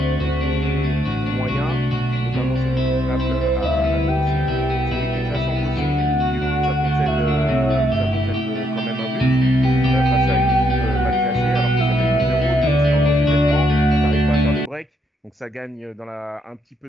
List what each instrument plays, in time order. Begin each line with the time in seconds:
Already playing: analog synth bass D2, clean electric guitar D3 D4 F#4, soft synth lead C5
0.00 clean electric guitar A3
0.20 analog synth bass D2, clean electric guitar F#4
0.41 clean electric guitar D4
0.63 clean electric guitar D3
0.84 clean electric guitar A3
1.05 analog synth bass A1, clean electric guitar F#4
1.26 clean electric guitar D4
1.48 analog synth bass C2, clean electric guitar F#4
1.69 clean electric guitar A3
1.91 analog synth bass B1, clean electric guitar F#4
2.13 clean electric guitar D4
2.34 analog synth bass C2, clean electric guitar C3, soft synth lead C5
2.56 clean electric guitar G3
2.77 clean electric guitar E4
3.20 clean electric guitar E4
3.41 clean electric guitar G3
3.63 analog synth bass D2, clean electric guitar E4, soft synth lead E5
3.84 clean electric guitar B3
4.07 soft synth lead G5
4.27 clean electric guitar G3
4.48 analog synth bass C2, clean electric guitar E4
4.70 clean electric guitar B3
4.91 analog synth bass B1, clean electric guitar E4
5.13 clean electric guitar G3
5.34 analog synth bass C2, clean electric guitar E4
5.56 clean electric guitar B3
5.77 analog synth bass D2, clean electric guitar D3, soft synth lead F#5
5.98 clean electric guitar A3
6.20 clean electric guitar F#4
6.41 analog synth bass D2, clean electric guitar D4
6.63 clean electric guitar F#4
6.85 clean electric guitar A3
7.06 analog synth bass D2, clean electric guitar F#4, soft synth lead E5
7.28 clean electric guitar D4
7.48 analog synth bass C2, clean electric guitar C3
7.70 clean electric guitar A3
7.91 analog synth bass G1, clean electric guitar G4
8.13 clean electric guitar E4
8.34 clean electric guitar G4
8.56 clean electric guitar A3
8.77 clean electric guitar G4
8.99 clean electric guitar E4
9.20 analog synth bass C2, clean electric guitar C3
9.42 clean electric guitar G3
9.63 clean electric guitar B3, soft synth lead G5
9.84 analog synth bass C2, clean electric guitar G4
10.06 clean electric guitar B3
10.27 clean electric guitar G3
10.49 clean electric guitar B3
10.70 clean electric guitar G3
10.95 soft synth lead F#5
11.13 clean electric guitar G3
11.35 analog synth bass B1, clean electric guitar B3
11.55 clean electric guitar G4
11.77 clean electric guitar B3, soft synth lead E5
11.99 clean electric guitar G3
12.20 analog synth bass C2, clean electric guitar B3
12.42 clean electric guitar G3
12.63 analog synth bass D2, clean electric guitar D3, soft synth lead D5
12.84 clean electric guitar A3
13.06 clean electric guitar D4
13.27 analog synth bass D2, clean electric guitar F#4
13.48 clean electric guitar D4, soft synth lead F#5
13.70 clean electric guitar A3
13.91 clean electric guitar D4
14.13 clean electric guitar A3
14.34 clean electric guitar D3
14.56 clean electric guitar A3